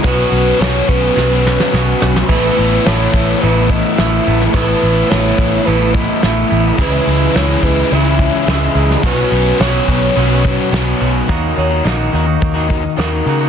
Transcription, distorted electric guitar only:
X:1
M:4/4
L:1/8
Q:1/4=107
K:Alyd
V:1 name="Distorted electric guitar"
[B,,F,B,CF]8 | [A,B,EA]8 | [A,B,EA]8 | [C,G,CE]8 |
[B,,F,B,C]8 | z8 |]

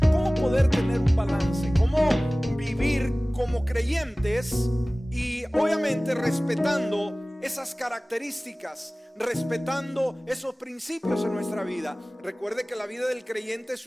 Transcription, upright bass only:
X:1
M:4/4
L:1/16
Q:"Swing 16ths" 1/4=87
K:G#m
V:1 name="Upright bass" clef=bass
G,,,4 A,,,4 B,,,2 G,,,2 A,,,2 =A,,,2 | G,,,4 C,,3 z B,,,2 A,,,2 B,,,2 =D,,2 | z16 | z16 |
z16 |]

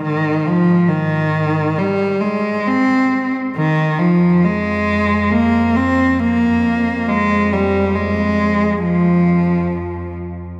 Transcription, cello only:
X:1
M:4/4
L:1/16
Q:1/4=68
K:Fm
V:1 name="Cello" clef=bass
E,2 F,2 E,4 G,2 A,2 C3 z | E,2 F,2 A,4 B,2 C2 B,4 | A,2 G,2 A,4 F,6 z2 |]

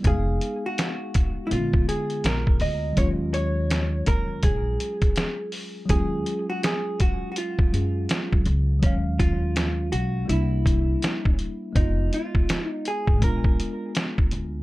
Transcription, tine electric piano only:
X:1
M:4/4
L:1/8
Q:"Swing 16ths" 1/4=82
K:Ebm
V:1 name="Tine electric piano"
[=G,A,CEf]4 [=D,A,C_DF]4 | [G,A,DF]8 | [G,A,DF]4- [G,A,DF] [G,A,DA]3 | [G,A,Df]4 [=G,B,=D=E]4 |
[A,CEF]4 [A,C=DF]4 |]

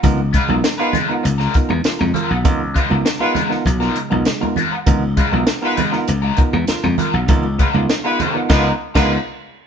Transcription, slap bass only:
X:1
M:4/4
L:1/16
Q:1/4=99
K:Dbmix
V:1 name="Slap bass" clef=bass
D,,3 C,, z4 D,,2 z _F,, z =F,, z C,, | D,,3 D,, z4 C,,2 z C,, z4 | D,,3 C,, z4 D,,2 z _F,, z =F,, z C,, | D,,3 D,, z4 D,,2 z D,,2 z3 |]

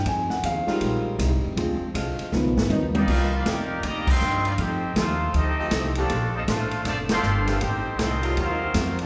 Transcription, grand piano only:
X:1
M:4/4
L:1/8
Q:"Swing" 1/4=159
K:Cm
V:1 name="Grand piano"
a ^f =f2 z4 | z8 | z8 | z8 |
z8 | z8 |]
V:2 name="Grand piano" clef=bass
z3 [G,A,E]4- [G,A,E] | [F,A,C] z3 [E,F,_C]4 | z8 | z8 |
z8 | z8 |]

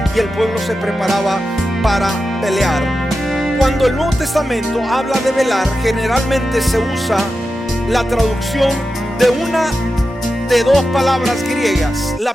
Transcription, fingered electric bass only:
X:1
M:4/4
L:1/8
Q:1/4=59
K:Bbmix
V:1 name="Fingered electric bass" clef=bass
F,,3 F,,2 C,,2 F,,, | B,,,3 B,,, B,,, F,,2 F,,, | B,,,3 B,,,2 F,,2 G,,, |]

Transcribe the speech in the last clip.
y el pueblo se preparaba para pelear. Cuando el Nuevo Testamento habla de velar, generalmente se usa la traducción de una de dos palabras griegas. La